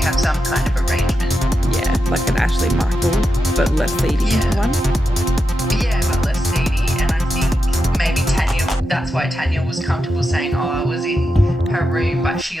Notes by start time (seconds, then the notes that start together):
Already playing: F3 C4 F4 F5 C6
0.02 F2, open hi-hat, mid tom
0.13 F1, closed hi-hat
0.23 F2, kick, closed hi-hat
0.34 F1 F3, closed hi-hat, mid tom
0.45 F1, open hi-hat
0.56 F1 C3, open hi-hat
0.66 kick, closed hi-hat, mid tom
0.77 F1, closed hi-hat
0.88 D#2, open hi-hat
0.99 F1 F2, closed hi-hat, mid tom
1.09 F3, kick, closed hi-hat
1.20 F1 F3, closed hi-hat
1.30 F2, open hi-hat, mid tom
1.41 F1 C3, closed hi-hat
1.52 F2, kick, closed hi-hat
1.63 F1 C3, closed hi-hat, mid tom
1.73 F2, open hi-hat
1.84 F1, closed hi-hat
1.95 F2, kick, closed hi-hat
2.06 F1 F3, closed hi-hat, mid tom
2.16 F1, open hi-hat
2.27 F1 C3, closed hi-hat
2.38 kick, closed hi-hat, mid tom
2.49 F1, closed hi-hat
2.59 D#2, open hi-hat
2.70 F1 F2, closed hi-hat, mid tom
2.81 F3, kick, closed hi-hat
2.91 F1 F3, closed hi-hat
3.02 F2, open hi-hat, mid tom
3.13 F1 C3, closed hi-hat
3.23 F2, kick, closed hi-hat
3.34 F1 C3, closed hi-hat, mid tom
3.45 F2, open hi-hat
3.56 F1, closed hi-hat
3.66 F2, kick, closed hi-hat, mid tom
3.77 F1 F3, closed hi-hat
3.88 F1, open hi-hat
3.99 F1 C3, closed hi-hat, mid tom
4.09 kick, closed hi-hat
4.20 F1, closed hi-hat
4.31 D#2, open hi-hat, mid tom
4.41 F1 F2, closed hi-hat
4.52 F3, kick, closed hi-hat
4.63 F1 F3, closed hi-hat, mid tom
4.73 F2, open hi-hat
4.84 F1 C3, closed hi-hat
4.95 F2, kick, closed hi-hat, mid tom
5.06 F1 C3, closed hi-hat
5.16 F2, open hi-hat
5.27 F1, closed hi-hat, mid tom
5.38 F2, kick, closed hi-hat
5.49 F1 F3, closed hi-hat
5.59 F1, open hi-hat, mid tom
5.70 F1 C3, closed hi-hat
5.81 kick, closed hi-hat
5.91 F1, closed hi-hat, mid tom
6.02 D#2, open hi-hat
6.13 F1 F2, closed hi-hat
6.23 F3, kick, closed hi-hat, mid tom
6.34 F1 F3, closed hi-hat
6.45 F2, open hi-hat
6.56 F1 C3, closed hi-hat, mid tom
6.66 F2, kick, closed hi-hat
6.77 F1 C3, closed hi-hat
6.88 F2, open hi-hat, mid tom
6.98 F1, closed hi-hat
7.09 F2, kick, closed hi-hat
7.20 F1 F3, closed hi-hat, mid tom
7.30 F1, open hi-hat
7.41 F1 C3, open hi-hat
7.52 kick, closed hi-hat, mid tom
7.63 F1, closed hi-hat
7.73 D#2, open hi-hat
7.84 F1 F2, closed hi-hat, mid tom
7.95 F3, kick, closed hi-hat
8.06 F1 F3, closed hi-hat
8.16 F2, open hi-hat, mid tom
8.27 F1 C3, closed hi-hat
8.38 F2, kick, closed hi-hat
8.48 F1 C3, clap, closed hi-hat, mid tom
8.59 F2, open hi-hat
8.70 F1, clap, closed hi-hat
8.80 F2 F3 C4
8.91 F3 F5, mid tom
9.02 F1
9.12 C3 F4
9.23 mid tom
9.40 C6
9.45 D#2
9.56 F2, mid tom
9.66 F3
9.77 F3
9.88 F2, mid tom
9.99 C3
10.09 F2
10.20 C3, mid tom
10.30 F2
10.52 F2, mid tom
10.63 F3
10.73 F1
10.84 C3, mid tom
11.16 D#2, mid tom
11.27 F2
11.38 F3
11.49 F3, mid tom
11.59 F2
11.70 C3
11.80 F2, mid tom
11.91 C3
12.02 F2
12.13 mid tom
12.23 F2
12.34 F3 A#5